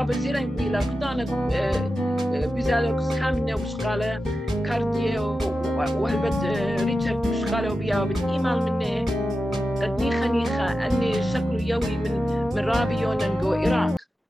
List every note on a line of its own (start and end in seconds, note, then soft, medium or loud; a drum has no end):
0.00 0.10 D2 medium
0.00 0.79 D3 medium
0.11 0.55 D2 medium
0.11 0.54 F3 medium
0.11 0.54 B3 medium
0.11 0.54 D4 medium
0.11 cross-stick soft
0.11 closed hi-hat soft
0.35 closed hi-hat soft
0.57 0.80 G1 medium
0.57 1.23 E3 medium
0.57 1.23 B3 medium
0.57 1.23 D4 medium
0.57 kick soft
0.57 closed hi-hat soft
0.80 1.72 C2 medium
0.80 1.70 C3 medium
0.80 kick medium
0.80 cross-stick medium
0.80 closed hi-hat soft
1.03 closed hi-hat soft
1.26 1.92 E3 medium
1.26 1.53 B3 medium
1.26 1.92 D4 medium
1.26 closed hi-hat soft
1.49 1.89 C4 loud
1.49 kick medium
1.49 closed hi-hat soft
1.72 1.94 G2 medium
1.72 2.62 G2 medium
1.72 kick medium
1.72 cross-stick medium
1.72 closed hi-hat soft
1.90 1.98 C4 medium
1.95 2.39 G2 medium
1.95 2.61 E3 medium
1.95 2.42 B3 medium
1.95 2.61 B3 medium
1.95 2.61 D4 medium
1.95 closed hi-hat soft
2.18 cross-stick medium
2.18 closed hi-hat soft
2.41 2.64 C2 medium
2.41 3.98 C4 medium
2.41 kick medium
2.41 closed hi-hat soft
2.64 3.56 D#2 medium
2.64 3.54 D#3 medium
2.64 3.07 G4 medium
2.64 3.07 C5 medium
2.64 kick medium
2.64 closed hi-hat soft
2.87 closed hi-hat soft
3.10 3.56 G4 medium
3.10 3.56 C5 medium
3.10 cross-stick medium
3.10 closed hi-hat soft
3.33 kick soft
3.33 closed hi-hat soft
3.56 3.78 A#1 medium
3.56 4.46 A#2 medium
3.56 kick medium
3.56 closed hi-hat soft
3.79 4.22 A#1 medium
3.79 4.21 C#4 medium
3.79 4.22 G4 medium
3.79 4.22 C5 medium
3.79 cross-stick soft
3.79 closed hi-hat soft
4.02 closed hi-hat soft
4.25 4.36 D#2 medium
4.25 4.90 C4 medium
4.25 4.90 G4 medium
4.25 4.91 A#4 medium
4.25 kick soft
4.25 closed hi-hat soft
4.48 5.13 G#1 medium
4.48 5.38 G#3 medium
4.48 4.70 G#3 medium
4.48 kick medium
4.48 cross-stick medium
4.48 closed hi-hat medium
4.71 5.20 A#3 medium
4.71 closed hi-hat soft
4.94 5.40 C4 medium
4.94 5.40 G4 medium
4.94 5.40 A#4 medium
4.94 closed hi-hat soft
5.17 5.38 D#2 medium
5.17 6.12 C4 medium
5.17 kick soft
5.17 closed hi-hat soft
5.40 5.83 D#2 medium
5.40 6.29 D#3 medium
5.40 kick medium
5.40 cross-stick medium
5.40 closed hi-hat medium
5.63 6.05 C4 medium
5.63 6.06 G4 medium
5.63 6.06 A#4 medium
5.63 closed hi-hat soft
5.86 6.28 D#2 medium
5.86 cross-stick medium
5.86 closed hi-hat soft
6.09 6.74 F3 medium
6.09 6.74 A#3 medium
6.09 6.74 C#4 medium
6.09 6.58 C#4 loud
6.09 kick soft
6.09 closed hi-hat soft
6.31 6.96 G1 medium
6.31 7.21 G2 medium
6.31 kick medium
6.31 closed hi-hat medium
6.54 7.93 A#3 medium
6.54 closed hi-hat soft
6.77 7.08 F3 medium
6.77 7.09 A#3 medium
6.77 7.09 C#4 medium
6.77 cross-stick medium
6.77 closed hi-hat soft
7.00 7.22 C#2 medium
7.00 kick soft
7.00 closed hi-hat soft
7.23 7.71 C2 medium
7.23 8.13 C3 medium
7.23 7.43 G#3 medium
7.23 7.43 A#3 medium
7.23 7.43 E4 medium
7.23 kick medium
7.23 closed hi-hat medium
7.46 7.89 G#3 medium
7.46 7.89 A#3 soft
7.46 7.89 E4 medium
7.46 cross-stick medium
7.46 closed hi-hat soft
7.69 8.12 G#1 medium
7.69 closed hi-hat soft
7.92 8.58 G#3 medium
7.92 8.58 D#4 medium
7.92 8.58 G4 medium
7.92 kick soft
7.92 closed hi-hat soft
8.15 8.80 F2 medium
8.15 9.05 F3 medium
8.15 kick medium
8.15 cross-stick medium
8.15 closed hi-hat medium
8.20 8.39 C4 medium
8.38 closed hi-hat soft
8.43 8.88 C4 medium
8.61 closed hi-hat soft
8.84 9.05 C2 medium
8.84 9.13 A#3 medium
8.84 kick soft
8.84 closed hi-hat soft
9.07 9.50 C2 medium
9.07 9.96 C3 medium
9.07 9.49 G#3 medium
9.07 9.49 D#4 medium
9.07 9.50 G4 medium
9.07 kick medium
9.07 cross-stick medium
9.07 closed hi-hat medium
9.12 9.36 G#3 medium
9.30 closed hi-hat soft
9.34 10.03 G3 medium
9.52 9.95 C2 medium
9.52 9.83 G#3 medium
9.52 9.83 D#4 soft
9.52 9.83 G4 medium
9.52 cross-stick medium
9.52 closed hi-hat soft
9.76 kick soft
9.76 closed hi-hat soft
9.98 10.63 D#2 loud
9.98 10.88 D#3 medium
9.98 10.41 G#3 medium
9.98 10.49 A#3 loud
9.98 10.41 C#4 medium
9.98 10.42 F#4 medium
9.98 kick medium
9.98 closed hi-hat medium
10.22 closed hi-hat soft
10.44 10.75 G#3 medium
10.44 10.75 C#4 medium
10.44 10.72 C#4 loud
10.44 10.76 F#4 medium
10.44 cross-stick medium
10.44 closed hi-hat soft
10.67 10.89 A#1 medium
10.67 11.60 C4 medium
10.67 kick soft
10.67 closed hi-hat soft
10.90 11.36 G#1 medium
10.90 11.80 G#2 medium
10.90 11.10 F#3 medium
10.90 11.10 C4 medium
10.90 11.10 F4 medium
10.90 kick medium
10.90 closed hi-hat medium
11.13 11.78 F#3 medium
11.13 11.78 C4 medium
11.13 11.79 F4 medium
11.13 cross-stick medium
11.13 closed hi-hat soft
11.36 11.78 D#2 medium
11.36 closed hi-hat soft
11.59 kick soft
11.59 closed hi-hat soft
11.82 12.47 C#2 medium
11.82 12.71 C#3 medium
11.82 12.44 F3 medium
11.82 12.09 G#3 medium
11.82 12.44 C4 medium
11.82 12.44 D#4 medium
11.82 kick medium
11.82 cross-stick medium
11.82 closed hi-hat medium
12.05 12.55 A#3 medium
12.05 closed hi-hat soft
12.28 closed hi-hat soft
12.51 12.72 G#1 medium
12.51 13.47 C4 medium
12.51 kick soft
12.51 closed hi-hat soft
12.73 13.16 G#1 medium
12.73 13.63 G#2 medium
12.73 13.04 F3 medium
12.73 13.04 C4 medium
12.73 13.04 D#4 medium
12.73 kick medium
12.73 cross-stick medium
12.73 closed hi-hat medium
12.97 closed hi-hat soft
13.19 13.62 G#1 medium
13.19 13.49 F3 soft
13.19 13.49 C4 medium
13.19 13.50 D#4 medium
13.19 cross-stick medium
13.19 closed hi-hat soft
13.42 13.94 D#4 loud
13.42 kick soft
13.42 closed hi-hat soft
13.65 13.97 F2 loud
13.65 13.97 F3 medium
13.65 13.95 A3 medium
13.65 13.95 D#4 soft
13.65 13.95 F#4 medium
13.65 kick medium
13.65 closed hi-hat medium
13.88 closed hi-hat soft
13.92 13.97 C4 medium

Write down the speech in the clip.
رابا زيران كويلا كدانا بزالة كسخامنا وبشقالة كارديا وهلبت ريتشارد بشقالة وبيا وبت إيمال مني. قد نيخا نيخا أني شكله يوي من من رابي يونان جو إيراق.